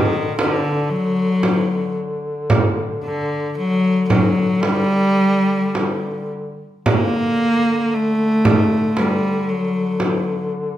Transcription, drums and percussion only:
0.39 frame drum medium
1.43 frame drum soft
2.50 frame drum medium
4.10 frame drum medium
4.63 frame drum soft
5.75 frame drum soft
6.86 frame drum medium
8.45 frame drum medium
8.97 frame drum soft
10.00 frame drum soft

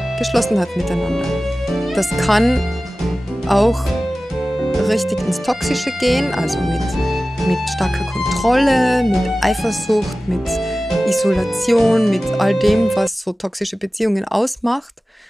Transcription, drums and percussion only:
0.36 snare medium
0.36 hi-hat pedal medium
0.36 ride medium
0.65 ride soft
0.80 ride medium
1.24 snare medium
1.24 hi-hat pedal soft
1.24 ride medium
1.52 ride soft
1.67 ride medium
2.11 snare medium
2.11 hi-hat pedal medium
2.11 ride medium
2.40 ride soft
2.55 ride medium
2.70 snare soft
2.84 snare soft
2.99 snare medium
2.99 hi-hat pedal medium
2.99 ride medium
3.27 ride soft
3.43 ride medium
3.86 snare medium
3.86 hi-hat pedal medium
3.86 ride medium
4.15 ride soft
4.30 ride medium
4.74 snare medium
4.74 hi-hat pedal medium
4.74 ride medium
5.18 ride medium
5.61 snare medium
5.61 hi-hat pedal medium
5.61 ride medium
5.90 ride soft
6.06 ride medium
6.50 hi-hat pedal medium
6.65 floor tom medium
6.79 snare medium
6.94 kick medium
6.94 crash medium
7.38 snare medium
7.38 hi-hat pedal medium
7.38 ride medium
7.82 ride medium
8.26 snare medium
8.26 hi-hat pedal medium
8.26 ride medium
8.54 ride soft
8.69 ride medium
9.14 snare medium
9.14 hi-hat pedal medium
9.14 ride medium
9.58 ride medium
9.73 snare soft
9.87 snare soft
10.02 snare medium
10.02 hi-hat pedal soft
10.02 ride medium
10.46 ride medium
10.90 snare medium
10.90 hi-hat pedal medium
10.90 ride medium
11.19 ride medium
11.78 snare medium
11.78 hi-hat pedal medium
11.78 ride medium
12.07 ride soft
12.22 ride medium
12.66 snare medium
12.66 hi-hat pedal medium
12.66 ride medium
12.95 ride soft

